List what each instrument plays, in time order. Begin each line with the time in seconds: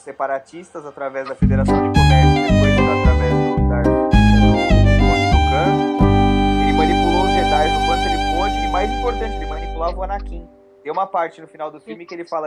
1.42 upright bass G1
1.68 hammered dulcimer B3 D4 G4
1.95 upright bass D2, violin G#5
2.10 violin G5
2.21 hammered dulcimer B3 D4 G4
2.36 violin F5
2.49 upright bass G1, violin D#5
2.63 violin D5
2.76 hammered dulcimer B3 D4 G4, violin C5
3.05 upright bass D2, violin B4
3.30 hammered dulcimer B3 D4 G4
3.57 upright bass C2
3.84 hammered dulcimer C4 D#4 G4
4.12 upright bass G#1, violin G#5
4.28 violin G5
4.41 hammered dulcimer C4 D#4 G4
4.57 violin F5
4.70 upright bass G1, violin D#5
4.86 violin D5
5.00 hammered dulcimer B3 D4 G4, violin F5
5.32 upright bass D2, violin G5
5.64 hammered dulcimer B3 D4 G4
5.99 upright bass G1, hammered dulcimer B3 D4 G4, violin G5